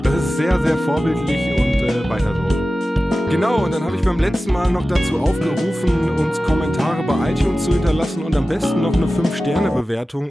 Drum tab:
CC |----------------|----------------|x---------------|----------------|
HH |x-x-x-x-x-x-x-x-|x-x-x-x-x-x-x-x-|-xxxx-xxxxxxx-ox|x-xxxxxxx-xxx-ox|
SD |--o-o-------o---|--o-o-oo----o---|---oo-o-----o---|--ooo-------o---|
BD |o--o------oo--o-|o--o------oo-oo-|o-o---o---o-----|o-oo--o---o-----|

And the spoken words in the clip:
Das ist sehr, sehr vorbildlich und äh, weiter so. Genau, und dann habe ich beim letzten Mal noch dazu aufgerufen, uns Kommentare bei iTunes zu hinterlassen und am besten noch eine 5-Sterne-Bewertung.